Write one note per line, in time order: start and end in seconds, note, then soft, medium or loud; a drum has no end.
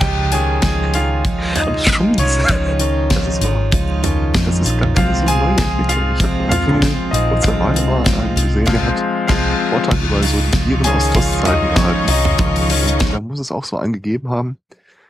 0.00 0.59 C#2 medium
0.00 0.32 C#3 medium
0.00 0.32 F3 medium
0.00 0.32 G#3 medium
0.00 0.32 D#4 medium
0.00 0.30 F4 medium
0.00 0.30 G4 medium
0.00 0.33 G5 medium
0.00 kick medium
0.00 crash medium
0.32 2.76 D#3 medium
0.32 2.76 F3 soft
0.32 0.63 G#3 soft
0.32 2.18 C#4 soft
0.32 0.64 D#4 soft
0.32 0.63 F4 soft
0.32 0.62 G#4 medium
0.32 0.62 G#5 medium
0.32 closed hi-hat medium
0.62 2.14 C#2 medium
0.62 0.94 F3 medium
0.62 0.94 G#3 medium
0.62 0.94 D#4 medium
0.62 0.93 F4 medium
0.62 0.92 G#4 medium
0.62 0.95 G#5 medium
0.62 kick medium
0.62 snare medium
0.62 closed hi-hat medium
0.94 1.25 G#3 soft
0.94 1.26 D#4 soft
0.94 1.25 F4 medium
0.94 1.53 F4 medium
0.94 1.58 F5 medium
0.94 closed hi-hat medium
1.25 1.56 C#3 medium
1.25 1.56 F3 medium
1.25 1.56 G#3 medium
1.25 1.56 D#4 medium
1.25 1.54 F4 medium
1.25 kick loud
1.25 closed hi-hat medium
1.55 1.86 G#3 soft
1.55 1.87 D#4 soft
1.55 2.15 D#4 medium
1.55 1.87 F4 medium
1.55 2.20 D#5 medium
1.55 closed hi-hat medium
1.55 floor tom soft
1.86 2.17 F3 medium
1.86 2.18 G#3 medium
1.86 2.18 D#4 medium
1.86 2.16 F4 medium
1.86 kick medium
1.86 snare medium
1.86 closed hi-hat medium
2.18 2.46 C2 medium
2.18 2.48 G#3 soft
2.18 2.48 C#4 medium
2.18 2.49 D#4 medium
2.18 2.49 F4 soft
2.18 2.47 C#5 medium
2.18 closed hi-hat medium
2.48 3.38 C#2 medium
2.48 2.79 C#3 medium
2.48 2.80 F3 medium
2.48 2.80 G#3 medium
2.48 2.79 C#4 medium
2.48 2.79 D#4 medium
2.48 2.78 F4 medium
2.48 kick loud
2.48 closed hi-hat medium
2.79 3.22 D#3 soft
2.79 3.22 F3 soft
2.79 3.10 G#3 soft
2.79 3.23 C#4 medium
2.79 3.11 D#4 medium
2.79 3.10 F4 medium
2.79 closed hi-hat medium
3.10 3.41 F3 medium
3.10 3.42 G#3 medium
3.10 3.41 D#4 medium
3.10 3.40 F4 medium
3.10 kick medium
3.10 snare medium
3.10 closed hi-hat medium
3.41 3.70 G#1 medium
3.41 3.71 G#3 soft
3.41 3.72 D#4 soft
3.41 3.72 F4 soft
3.41 closed hi-hat medium
3.71 4.30 C#2 medium
3.71 4.03 C#3 medium
3.71 4.03 F3 medium
3.71 4.03 G#3 medium
3.71 4.03 D#4 medium
3.71 4.01 F4 loud
3.71 kick loud
3.71 closed hi-hat medium
4.03 4.31 D#3 soft
4.03 4.31 F3 soft
4.03 4.34 G#3 soft
4.03 4.32 C#4 soft
4.03 4.35 D#4 medium
4.03 4.34 F4 medium
4.03 closed hi-hat medium
4.03 floor tom medium
4.34 4.63 F2 medium
4.34 4.65 F3 medium
4.34 4.66 G#3 medium
4.34 4.65 D#4 medium
4.34 4.63 F4 medium
4.34 kick medium
4.34 snare loud
4.34 closed hi-hat medium
4.64 4.94 A#1 medium
4.64 4.96 G#3 soft
4.64 4.97 D#4 soft
4.64 4.96 F4 medium
4.64 closed hi-hat medium
4.83 floor tom medium
4.96 5.54 C2 loud
4.96 5.27 C3 medium
4.96 5.27 F3 medium
4.96 5.85 F3 soft
4.96 5.27 G#3 medium
4.96 5.86 G#3 soft
4.96 5.27 C4 medium
4.96 5.86 C4 medium
4.96 5.25 F4 medium
4.96 5.26 F4 medium
4.96 5.25 F5 medium
4.96 kick loud
4.96 closed hi-hat medium
5.26 5.57 G#3 medium
5.26 5.58 C4 soft
5.26 5.58 F4 medium
5.26 5.57 G#4 medium
5.26 5.56 G#5 medium
5.26 closed hi-hat medium
5.57 7.09 C2 medium
5.57 5.89 F3 medium
5.57 5.89 G#3 medium
5.57 5.89 C4 medium
5.57 5.88 F4 medium
5.57 5.66 G#4 medium
5.57 5.65 G#5 medium
5.57 kick medium
5.57 snare medium
5.57 closed hi-hat medium
5.89 6.20 G#3 soft
5.89 6.21 C4 soft
5.89 6.20 F4 soft
5.89 6.48 F4 medium
5.89 6.47 F5 medium
5.89 closed hi-hat medium
6.20 6.51 C3 medium
6.20 6.48 F3 soft
6.20 6.51 F3 medium
6.20 6.48 G#3 soft
6.20 6.51 G#3 medium
6.20 6.48 C4 medium
6.20 6.51 C4 medium
6.20 6.50 F4 medium
6.20 kick loud
6.20 closed hi-hat medium
6.49 6.82 C4 soft
6.49 6.82 F4 medium
6.49 7.09 F4 medium
6.49 7.14 F5 medium
6.49 closed hi-hat medium
6.49 floor tom medium
6.54 6.81 G#3 soft
6.82 7.13 F3 medium
6.82 7.13 G#3 medium
6.82 7.13 C4 medium
6.82 7.11 F4 medium
6.82 kick loud
6.82 snare loud
6.82 closed hi-hat medium
7.11 7.42 A#1 medium
7.11 7.43 C4 soft
7.11 7.42 D#4 medium
7.11 7.43 F4 medium
7.11 7.44 D#5 medium
7.11 closed hi-hat medium
7.16 7.43 G#3 soft
7.42 8.33 C2 loud
7.42 7.74 C3 medium
7.42 8.63 F3 soft
7.42 7.75 F3 medium
7.42 8.63 G#3 soft
7.42 7.75 G#3 medium
7.42 8.64 C4 medium
7.42 7.74 C4 medium
7.42 8.02 F4 medium
7.42 7.72 F4 medium
7.42 8.01 F5 medium
7.42 kick medium
7.42 closed hi-hat medium
7.74 8.04 G#3 soft
7.74 8.05 C4 medium
7.74 8.05 F4 medium
7.74 closed hi-hat medium
8.04 8.36 F3 medium
8.04 8.37 G#3 medium
8.04 8.36 C4 medium
8.04 8.35 F4 medium
8.04 kick medium
8.04 snare medium
8.04 closed hi-hat medium
8.36 8.65 C2 medium
8.36 8.66 G#3 soft
8.36 8.66 C4 soft
8.36 8.67 F4 soft
8.36 closed hi-hat medium
8.66 8.89 C2 medium
8.66 8.88 C3 loud
8.66 8.89 F3 medium
8.66 8.89 G#3 medium
8.66 8.90 G#3 medium
8.66 8.89 C4 medium
8.66 8.90 C4 medium
8.66 8.89 F4 medium
8.66 8.90 F4 medium
8.66 8.89 F5 medium
8.66 kick loud
8.66 snare loud
8.66 crash medium
9.27 9.51 C2 loud
9.27 9.50 F3 loud
9.27 9.51 F3 medium
9.27 9.51 G#3 medium
9.27 9.51 C4 medium
9.27 9.52 C4 loud
9.27 9.51 F4 medium
9.27 9.52 F4 medium
9.27 9.50 F5 medium
9.27 kick medium
9.27 snare loud
9.27 crash medium
9.89 10.49 C#2 loud
9.89 10.22 C#3 medium
9.89 10.22 F3 medium
9.89 10.23 G#3 medium
9.89 10.22 D#4 loud
9.89 10.20 F4 medium
9.89 13.19 G#4 medium
9.89 13.19 D#5 medium
9.89 13.19 F5 medium
9.89 13.19 C#6 medium
9.89 kick loud
9.89 crash medium
10.21 10.52 G#3 medium
10.21 10.54 D#4 medium
10.21 10.53 F4 medium
10.21 hi-hat pedal medium
10.21 open hi-hat medium
10.53 12.04 C#2 loud
10.53 10.84 F3 medium
10.53 10.84 G#3 medium
10.53 10.84 D#4 medium
10.53 10.82 F4 medium
10.53 kick loud
10.53 snare loud
10.53 hi-hat pedal medium
10.53 open hi-hat medium
10.83 11.27 D#3 medium
10.83 11.27 F3 soft
10.83 11.27 C#4 medium
10.83 11.15 D#4 medium
10.83 11.15 F4 medium
10.83 11.14 G#4 medium
10.83 11.16 G#5 medium
10.83 hi-hat pedal medium
10.83 open hi-hat medium
11.01 open hi-hat medium
11.15 11.46 C#3 medium
11.15 11.46 F3 medium
11.15 11.46 G#3 medium
11.15 11.47 D#4 medium
11.15 11.45 F4 medium
11.15 11.47 F5 medium
11.15 kick loud
11.15 hi-hat pedal medium
11.15 open hi-hat medium
11.32 hi-hat pedal medium
11.45 11.77 G#3 soft
11.45 11.76 D#4 medium
11.45 11.78 D#4 medium
11.45 11.77 F4 medium
11.45 11.78 D#5 medium
11.45 floor tom medium
11.45 hi-hat pedal medium
11.45 open hi-hat medium
11.76 12.08 F3 medium
11.76 12.08 G#3 medium
11.76 12.06 C#4 medium
11.76 12.07 D#4 medium
11.76 12.06 F4 medium
11.76 12.09 C#5 medium
11.76 kick loud
11.76 snare loud
11.76 hi-hat pedal medium
11.76 open hi-hat medium
12.07 12.37 C2 medium
12.07 12.38 G#3 soft
12.07 12.38 D#4 soft
12.07 13.19 D#4 medium
12.07 12.39 F4 medium
12.07 13.19 D#5 medium
12.07 hi-hat pedal medium
12.07 open hi-hat medium
12.25 floor tom medium
12.38 13.19 C#2 loud
12.38 12.69 C#3 medium
12.38 12.67 D#3 soft
12.38 12.70 F3 medium
12.38 12.67 F3 soft
12.38 12.70 G#3 medium
12.38 12.67 C#4 medium
12.38 12.69 D#4 medium
12.38 12.68 F4 medium
12.38 kick loud
12.38 hi-hat pedal medium
12.38 open hi-hat medium
12.56 open hi-hat medium
12.69 13.19 D#3 medium
12.69 13.19 F3 soft
12.69 12.99 G#3 soft
12.69 13.19 C#4 medium
12.69 13.01 D#4 medium
12.69 13.01 F4 medium
12.69 hi-hat pedal medium
12.69 open hi-hat medium
12.87 hi-hat pedal medium
12.99 13.19 F3 medium
12.99 13.19 G#3 medium
12.99 13.19 D#4 medium
12.99 13.19 F4 medium
12.99 kick loud
12.99 snare loud
12.99 hi-hat pedal medium
12.99 open hi-hat medium